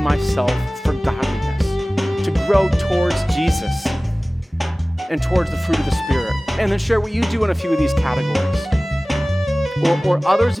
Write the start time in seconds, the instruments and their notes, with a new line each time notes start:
0.10 fingered electric bass G1, violin G4, kick, closed hi-hat
0.29 fingered electric bass G2, kick, closed hi-hat
0.47 fingered electric bass B1, violin A4, snare, closed hi-hat
0.67 closed hi-hat
0.85 fingered electric bass G1, violin G4, kick, closed hi-hat
1.04 fingered electric bass E1, kick, closed hi-hat
1.22 fingered electric bass G1, violin A4, snare, closed hi-hat
1.41 fingered electric bass C#2, closed hi-hat
1.60 fingered electric bass G1, violin G4, kick, closed hi-hat
1.79 snare, closed hi-hat
1.89 fingered electric bass G2
1.97 violin G4, snare, closed hi-hat
2.17 fingered electric bass G2, snare, closed hi-hat
2.35 violin E5, kick, closed hi-hat
2.54 fingered electric bass D2, violin E5, kick, closed hi-hat
2.72 fingered electric bass E1, violin D5, kick, closed hi-hat
2.91 fingered electric bass E2, snare, closed hi-hat
3.10 fingered electric bass G1, violin E5, snare, closed hi-hat
3.29 violin F#5, kick, closed hi-hat
3.47 fingered electric bass E1, violin G5, kick, closed hi-hat
3.66 fingered electric bass C#2, closed hi-hat
3.85 fingered electric bass E1, snare, closed hi-hat
4.03 fingered electric bass A1, closed hi-hat
4.22 fingered electric bass E1, closed hi-hat
4.42 closed hi-hat
4.52 fingered electric bass E2
4.60 snare, closed hi-hat
4.79 fingered electric bass E2, closed hi-hat
4.98 violin F#5, snare, closed hi-hat
5.17 fingered electric bass B1, violin E5, closed hi-hat
5.36 kick, closed hi-hat
5.55 fingered electric bass E2, closed hi-hat
5.73 fingered electric bass G1, violin G5, snare, closed hi-hat
5.92 violin A5, kick, closed hi-hat
6.11 fingered electric bass E1, violin B5, kick, snare, closed hi-hat
6.29 fingered electric bass C#2, closed hi-hat
6.48 fingered electric bass E1, snare, closed hi-hat
6.67 fingered electric bass A1, snare, closed hi-hat
6.85 fingered electric bass E1, closed hi-hat
7.04 closed hi-hat
7.13 fingered electric bass E2
7.22 snare, closed hi-hat
7.41 fingered electric bass E2, closed hi-hat
7.59 violin C#5, closed hi-hat
7.78 fingered electric bass C#2, closed hi-hat
7.97 fingered electric bass D2, violin B4, kick, closed hi-hat
8.16 fingered electric bass D3, closed hi-hat
8.35 fingered electric bass F#2, violin C#5, snare, closed hi-hat
8.53 violin D5, kick, closed hi-hat
8.65 violin F#5
8.71 fingered electric bass D2, violin E5, kick, closed hi-hat
8.91 fingered electric bass C#2, closed hi-hat
9.08 fingered electric bass D2, violin D5, snare, closed hi-hat
9.28 fingered electric bass F#2, closed hi-hat
9.47 fingered electric bass D2, violin C#5, closed hi-hat
9.65 violin B4, closed hi-hat
9.76 fingered electric bass D3
9.84 violin A4, snare, closed hi-hat
10.03 fingered electric bass D3, violin B4, closed hi-hat
10.22 violin C#5, closed hi-hat
10.40 fingered electric bass F#2, violin B4, closed hi-hat
10.47 violin A4